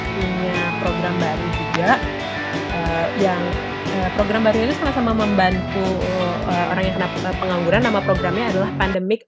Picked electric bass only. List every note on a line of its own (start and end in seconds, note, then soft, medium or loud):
0.05 0.20 A1 medium
0.22 0.36 A1 medium
0.37 0.52 A1 medium
0.54 0.69 A1 loud
0.71 0.85 A1 medium
0.87 1.02 A1 loud
1.03 1.18 A1 loud
1.21 1.35 A1 loud
1.37 1.51 A1 medium
1.53 1.68 A1 medium
1.70 1.85 A1 medium
1.87 2.01 F#1 loud
2.03 2.18 G1 medium
2.20 2.35 G1 loud
2.36 2.51 G1 medium
2.53 2.68 G1 medium
2.70 2.84 G1 loud
2.86 3.01 G1 loud
3.03 3.18 G1 medium
3.20 3.34 G1 loud
3.37 3.51 G1 medium
3.53 3.67 G1 loud
3.70 3.84 G1 loud
3.85 4.00 G1 loud
4.02 4.17 G1 loud
4.19 4.33 G1 medium
4.36 4.50 G1 medium
4.53 4.67 E1 loud
4.68 4.83 F#1 medium
4.86 4.97 E1 medium
5.02 5.13 E1 medium
5.17 5.29 E1 medium
5.34 5.45 E1 medium
5.51 5.63 E1 loud
5.67 5.79 E1 medium
5.84 5.95 E1 loud
6.01 6.12 A1 medium
6.17 6.29 A1 medium
6.34 6.45 A1 medium
6.51 6.62 A1 loud
6.66 6.78 A1 medium
6.83 6.95 A1 loud
7.00 7.12 A1 medium
7.16 7.28 G#1 loud
7.33 7.44 F#1 medium
7.48 7.60 F#1 medium
7.66 7.78 F#1 medium
7.83 7.94 F#1 loud
7.99 8.11 F#1 medium
8.15 8.27 F#1 loud
8.33 8.44 F#1 medium
8.49 8.60 F#1 loud
8.65 8.77 F#1 medium
8.82 8.93 C#2 medium